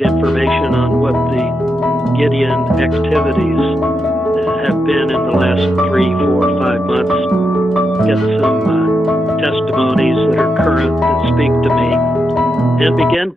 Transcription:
<<
  \new Staff \with { instrumentName = "Felt piano" } { \time 6/8 \key a \major \tempo 4. = 46 e''16 gis'16 <e'' b''>16 b,16 gis'16 <e'' b''>16 e''16 gis'16 <e'' b''>16 b,16 gis'16 <e'' b''>16 | e''16 a'16 <e'' cis'''>16 e16 a'16 <e'' cis'''>16 e''16 a'16 <e'' cis'''>16 e16 a'16 <e'' cis'''>16 | d''16 a'16 <d'' d'''>16 fis16 a'16 <d'' d'''>16 d''16 a'16 <d'' d'''>16 fis16 a'16 <d'' d'''>16 | e''16 a'16 <e'' cis'''>16 e16 a'16 <e'' cis'''>16 e''16 a'16 <e'' cis'''>16 e16 a'16 <e'' cis'''>16 |
e''16 gis'16 <e'' b''>16 b,16 gis'16 <e'' b''>16 e''16 gis'16 <e'' b''>16 b,16 gis'16 <e'' b''>16 | }
  \new Staff \with { instrumentName = "Felt piano" } { \clef bass \time 6/8 \key a \major e,4 b4 r4 | e,4 cis'4 r4 | fis,4 d'4 r4 | a,2. |
e,2. | }
>>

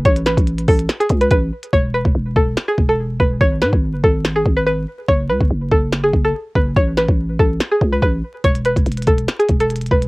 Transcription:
<<
  \new Staff \with { instrumentName = "Synth pluck" } { \time 4/4 \key e \major \tempo 4 = 143 cis''8 b'4 a'8. gis'8 b'16 b'8 r8 | cis''8 b'4 a'8. gis'8 a'8. b'8 | cis''8 b'4 a'8. gis'8 b'16 b'8 r8 | cis''8 b'4 a'8. gis'8 a'8. b'8 |
cis''8 b'4 a'8. gis'8 b'16 b'8 r8 | cis''8 b'4 a'8. gis'8 a'8. b'8 | }
  \new Staff \with { instrumentName = "808-style bass" } { \clef bass \time 4/4 \key e \major a,,8. a,,8. a,,8 r8 cis,8 a,,8 r8 | e,,8. e,,16 e,,8 e,,8 r8 e,,4 e,,8 | gis,,8 gis,16 gis,,8 fis,,16 gis,,4 gis,,4 r8 | fis,,8 cis,16 fis,,16 fis,,8 fis,,4 fis,,8 r8 fis,,8 |
a,,8. a,,8. a,,8 r8 cis,8 a,,8 r8 | e,,8. e,,16 e,,8 e,,8 r8 e,,4 e,,8 | }
  \new DrumStaff \with { instrumentName = "Drums" } \drummode { \time 4/4 <hh bd>16 hh16 <hh sn>16 <hh bd>16 hh16 hh16 <hho bd>16 hh16 <hh sn>16 hh16 <hh bd>16 hh16 <hh bd>8. hh16 | bd8. bd16 r8 bd8 sn8 bd8 r8 bd8 | bd8 sn16 bd16 r8 bd8 sn8 bd8 r4 | bd8. bd16 r8 bd8 sn8 bd8 r8 bd8 |
bd8 sn16 bd16 r8 bd8 sn8 bd8 bd4 | <hh bd>16 hh16 hh16 <hh bd>16 hh32 hh32 hh32 hh32 <hh bd>16 hh16 <hh sn>16 hh16 <hh bd>16 hh16 hh32 hh32 hh32 hh32 bd16 hh16 | }
>>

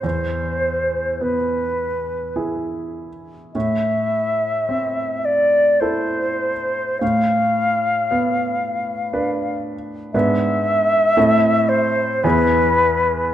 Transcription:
<<
  \new Staff \with { instrumentName = "Flute" } { \time 3/4 \key a \minor \tempo 4 = 53 c''4 b'4 r4 | e''4. d''8 c''4 | f''2~ f''8 r8 | e''4. c''8 b'4 | }
  \new Staff \with { instrumentName = "Grand piano" } { \time 3/4 \key a \minor e,4 b4 <e' gis'>4 | a,4 c'4 <e' a'>4 | a,4 b4 <d' b'>4 | <gis, b d' b'>4 <a, c' e' a'>4 <e, b e' gis'>4 | }
>>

